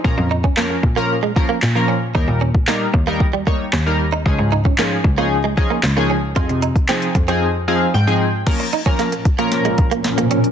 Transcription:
<<
  \new Staff \with { instrumentName = "Synth keys" } { \time 4/4 \key bes \dorian \tempo 4 = 114 << { r1 | r1 | r1 | r2 r8 f''8 g''4 |
r1 | } \\ { <f bes des' bes'>8 r8 <f bes des' bes'>16 r8 <f bes des' bes'>16 r8 <f bes des' bes'>16 r8 <f bes des' bes'>16 r8 | <g bes ees' bes'>8 r8 <g bes ees' bes'>16 r8 <g bes ees' bes'>16 r8 <g bes ees' des''>16 r8 <g bes ees' bes'>16 r8 | <f des' ees' aes'>8 r8 <f des' ees' aes'>16 r8 <f des' ees' aes'>16 r8 <f des' ees' aes'>16 r8 <f des' ees' aes'>16 r8 | <f c' ees' aes'>8 r8 <f c' ees' aes'>16 r8 <f c' ees' aes'>16 r8 <f c' ees' aes'>16 r8 <f c' ees' aes'>16 r8 |
<f bes des' bes'>16 r8 <f bes des' bes'>8 r8 <f bes des' bes'>4 r4 r16 | } >> }
  \new Staff \with { instrumentName = "Clean electric guitar" } { \time 4/4 \key bes \dorian r8 ees'16 des'16 bes16 r8 bes16 r16 aes16 r16 bes16 r16 bes16 des'16 r16 | ees'16 r16 des'16 r16 bes16 r8 bes16 r16 g16 bes16 r16 des'16 r8 ees'16 | r8 ees'16 des'16 bes16 r8 bes16 r16 aes16 r16 bes16 r16 bes16 des'16 r16 | f'16 r16 ees'16 r16 c'16 r8 c'16 r2 |
r8 ees'16 des'16 bes16 r8 bes16 r16 aes16 r16 bes16 r16 bes16 des'16 r16 | }
  \new Staff \with { instrumentName = "Ambient pad" } { \time 4/4 \key bes \dorian r1 | r1 | r1 | r1 |
<bes, f des' bes'>1 | }
  \new Staff \with { instrumentName = "Cello" } { \clef bass \time 4/4 \key bes \dorian bes,16 f,4~ f,16 bes,4. bes,4 | ees,16 bes,4~ bes,16 ees,4. ees,4 | des,16 aes,4~ aes,16 des,4. des,4 | f,16 c4~ c16 f,4. aes,4 |
r1 | }
  \new DrumStaff \with { instrumentName = "Drums" } \drummode { \time 4/4 bd8. bd16 <hc sn>8 bd8 r8 bd8 <hc sn>4 | bd8. bd16 <hc sn>8 bd8 bd8 bd8 <hc sn>4 | bd8. bd16 <hc sn>8 bd8 r8 bd8 <hc sn>4 | <hh bd>16 hh16 hh16 <hh bd>16 <hc hh sn>16 hh16 <hh bd>16 hh16 r4 r4 |
<cymc hh bd sn>16 hh16 hh16 <hh bd>16 <hh sn>16 hh16 <hh bd>16 hh16 <hh sn>16 hh16 <hh bd>16 hh16 <hh sn>16 hh16 hh16 hh16 | }
>>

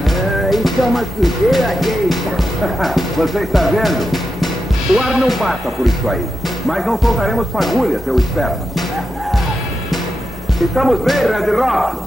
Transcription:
\new DrumStaff \with { instrumentName = "Drums" } \drummode { \time 4/4 \tempo 4 = 104 <bd sn>8. sn16 sn16 sn16 sn8 <bd sn>8 sn16 sn16 sn8 sn8 | <bd sn>8. sn16 sn16 sn16 sn8 <bd sn>8 sn16 sn16 sn8 sn8 | <cymc bd sn>4 sn4 <bd sn>4 sn4 | <bd sn>4 sn4 <bd sn>4 sn4 |
<cymc bd sn>4 sn4 <bd sn>4 sn4 | }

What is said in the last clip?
Ah, isso é uma sujeira, Casey. Você está vendo? O ar não passa por isso aí. Mas não soltaremos fagulhas, eu espero. Estamos bem, Red Rock?